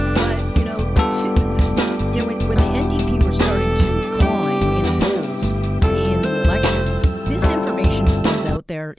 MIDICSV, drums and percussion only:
0, 0, Header, 1, 2, 480
1, 0, Start_track
1, 0, Tempo, 809280
1, 1533, Time_signature, 4, 2, 24, 8
1, 5085, End_track
2, 0, Start_track
2, 0, Title_t, "Drums"
2, 90, Note_on_c, 9, 42, 83
2, 96, Note_on_c, 9, 63, 65
2, 97, Note_on_c, 9, 38, 106
2, 149, Note_off_c, 9, 42, 0
2, 155, Note_off_c, 9, 63, 0
2, 156, Note_off_c, 9, 38, 0
2, 228, Note_on_c, 9, 42, 51
2, 287, Note_off_c, 9, 42, 0
2, 332, Note_on_c, 9, 36, 84
2, 334, Note_on_c, 9, 42, 77
2, 337, Note_on_c, 9, 62, 32
2, 337, Note_on_c, 9, 64, 70
2, 391, Note_off_c, 9, 36, 0
2, 393, Note_off_c, 9, 42, 0
2, 396, Note_off_c, 9, 62, 0
2, 396, Note_off_c, 9, 64, 0
2, 466, Note_on_c, 9, 42, 47
2, 526, Note_off_c, 9, 42, 0
2, 573, Note_on_c, 9, 36, 95
2, 575, Note_on_c, 9, 42, 91
2, 578, Note_on_c, 9, 62, 52
2, 632, Note_off_c, 9, 36, 0
2, 635, Note_off_c, 9, 42, 0
2, 637, Note_off_c, 9, 62, 0
2, 704, Note_on_c, 9, 42, 43
2, 763, Note_off_c, 9, 42, 0
2, 810, Note_on_c, 9, 36, 84
2, 812, Note_on_c, 9, 42, 81
2, 812, Note_on_c, 9, 62, 52
2, 869, Note_off_c, 9, 36, 0
2, 871, Note_off_c, 9, 42, 0
2, 871, Note_off_c, 9, 62, 0
2, 943, Note_on_c, 9, 36, 85
2, 946, Note_on_c, 9, 42, 51
2, 948, Note_on_c, 9, 38, 34
2, 1002, Note_off_c, 9, 36, 0
2, 1005, Note_off_c, 9, 42, 0
2, 1007, Note_off_c, 9, 38, 0
2, 1048, Note_on_c, 9, 63, 67
2, 1050, Note_on_c, 9, 42, 84
2, 1057, Note_on_c, 9, 38, 108
2, 1107, Note_off_c, 9, 63, 0
2, 1109, Note_off_c, 9, 42, 0
2, 1117, Note_off_c, 9, 38, 0
2, 1181, Note_on_c, 9, 42, 50
2, 1240, Note_off_c, 9, 42, 0
2, 1296, Note_on_c, 9, 63, 65
2, 1303, Note_on_c, 9, 42, 75
2, 1356, Note_off_c, 9, 63, 0
2, 1362, Note_off_c, 9, 42, 0
2, 1423, Note_on_c, 9, 42, 56
2, 1482, Note_off_c, 9, 42, 0
2, 1533, Note_on_c, 9, 36, 117
2, 1536, Note_on_c, 9, 42, 99
2, 1593, Note_off_c, 9, 36, 0
2, 1596, Note_off_c, 9, 42, 0
2, 1667, Note_on_c, 9, 42, 47
2, 1726, Note_off_c, 9, 42, 0
2, 1772, Note_on_c, 9, 42, 79
2, 1776, Note_on_c, 9, 62, 49
2, 1831, Note_off_c, 9, 42, 0
2, 1835, Note_off_c, 9, 62, 0
2, 1903, Note_on_c, 9, 36, 88
2, 1910, Note_on_c, 9, 42, 52
2, 1962, Note_off_c, 9, 36, 0
2, 1969, Note_off_c, 9, 42, 0
2, 2013, Note_on_c, 9, 42, 91
2, 2018, Note_on_c, 9, 63, 65
2, 2020, Note_on_c, 9, 38, 111
2, 2072, Note_off_c, 9, 42, 0
2, 2077, Note_off_c, 9, 63, 0
2, 2079, Note_off_c, 9, 38, 0
2, 2150, Note_on_c, 9, 42, 50
2, 2209, Note_off_c, 9, 42, 0
2, 2253, Note_on_c, 9, 36, 89
2, 2255, Note_on_c, 9, 42, 71
2, 2259, Note_on_c, 9, 38, 32
2, 2260, Note_on_c, 9, 62, 36
2, 2260, Note_on_c, 9, 64, 72
2, 2313, Note_off_c, 9, 36, 0
2, 2314, Note_off_c, 9, 42, 0
2, 2319, Note_off_c, 9, 38, 0
2, 2320, Note_off_c, 9, 62, 0
2, 2320, Note_off_c, 9, 64, 0
2, 2388, Note_on_c, 9, 42, 47
2, 2447, Note_off_c, 9, 42, 0
2, 2493, Note_on_c, 9, 36, 91
2, 2495, Note_on_c, 9, 42, 92
2, 2502, Note_on_c, 9, 62, 59
2, 2502, Note_on_c, 9, 64, 77
2, 2553, Note_off_c, 9, 36, 0
2, 2554, Note_off_c, 9, 42, 0
2, 2561, Note_off_c, 9, 62, 0
2, 2561, Note_off_c, 9, 64, 0
2, 2625, Note_on_c, 9, 42, 45
2, 2684, Note_off_c, 9, 42, 0
2, 2735, Note_on_c, 9, 42, 78
2, 2737, Note_on_c, 9, 62, 51
2, 2794, Note_off_c, 9, 42, 0
2, 2796, Note_off_c, 9, 62, 0
2, 2869, Note_on_c, 9, 42, 51
2, 2871, Note_on_c, 9, 38, 35
2, 2929, Note_off_c, 9, 42, 0
2, 2931, Note_off_c, 9, 38, 0
2, 2968, Note_on_c, 9, 63, 64
2, 2970, Note_on_c, 9, 42, 77
2, 2978, Note_on_c, 9, 38, 113
2, 3027, Note_off_c, 9, 63, 0
2, 3029, Note_off_c, 9, 42, 0
2, 3037, Note_off_c, 9, 38, 0
2, 3101, Note_on_c, 9, 42, 49
2, 3161, Note_off_c, 9, 42, 0
2, 3217, Note_on_c, 9, 63, 67
2, 3218, Note_on_c, 9, 42, 66
2, 3276, Note_off_c, 9, 63, 0
2, 3277, Note_off_c, 9, 42, 0
2, 3341, Note_on_c, 9, 42, 52
2, 3400, Note_off_c, 9, 42, 0
2, 3453, Note_on_c, 9, 36, 115
2, 3453, Note_on_c, 9, 42, 101
2, 3512, Note_off_c, 9, 36, 0
2, 3512, Note_off_c, 9, 42, 0
2, 3587, Note_on_c, 9, 42, 47
2, 3646, Note_off_c, 9, 42, 0
2, 3695, Note_on_c, 9, 42, 75
2, 3699, Note_on_c, 9, 62, 48
2, 3755, Note_off_c, 9, 42, 0
2, 3758, Note_off_c, 9, 62, 0
2, 3823, Note_on_c, 9, 36, 88
2, 3827, Note_on_c, 9, 42, 52
2, 3883, Note_off_c, 9, 36, 0
2, 3887, Note_off_c, 9, 42, 0
2, 3933, Note_on_c, 9, 42, 85
2, 3936, Note_on_c, 9, 63, 72
2, 3940, Note_on_c, 9, 38, 109
2, 3992, Note_off_c, 9, 42, 0
2, 3995, Note_off_c, 9, 63, 0
2, 3999, Note_off_c, 9, 38, 0
2, 4070, Note_on_c, 9, 42, 52
2, 4129, Note_off_c, 9, 42, 0
2, 4173, Note_on_c, 9, 36, 91
2, 4173, Note_on_c, 9, 42, 79
2, 4175, Note_on_c, 9, 62, 34
2, 4175, Note_on_c, 9, 64, 72
2, 4233, Note_off_c, 9, 36, 0
2, 4233, Note_off_c, 9, 42, 0
2, 4235, Note_off_c, 9, 62, 0
2, 4235, Note_off_c, 9, 64, 0
2, 4305, Note_on_c, 9, 42, 46
2, 4364, Note_off_c, 9, 42, 0
2, 4413, Note_on_c, 9, 42, 88
2, 4413, Note_on_c, 9, 62, 54
2, 4414, Note_on_c, 9, 36, 93
2, 4472, Note_off_c, 9, 42, 0
2, 4472, Note_off_c, 9, 62, 0
2, 4473, Note_off_c, 9, 36, 0
2, 4547, Note_on_c, 9, 42, 42
2, 4606, Note_off_c, 9, 42, 0
2, 4651, Note_on_c, 9, 36, 85
2, 4651, Note_on_c, 9, 62, 51
2, 4654, Note_on_c, 9, 42, 78
2, 4710, Note_off_c, 9, 62, 0
2, 4711, Note_off_c, 9, 36, 0
2, 4713, Note_off_c, 9, 42, 0
2, 4784, Note_on_c, 9, 36, 88
2, 4785, Note_on_c, 9, 42, 52
2, 4787, Note_on_c, 9, 38, 34
2, 4843, Note_off_c, 9, 36, 0
2, 4844, Note_off_c, 9, 42, 0
2, 4847, Note_off_c, 9, 38, 0
2, 4887, Note_on_c, 9, 42, 79
2, 4891, Note_on_c, 9, 63, 63
2, 4895, Note_on_c, 9, 38, 120
2, 4947, Note_off_c, 9, 42, 0
2, 4950, Note_off_c, 9, 63, 0
2, 4955, Note_off_c, 9, 38, 0
2, 5014, Note_on_c, 9, 42, 50
2, 5073, Note_off_c, 9, 42, 0
2, 5085, End_track
0, 0, End_of_file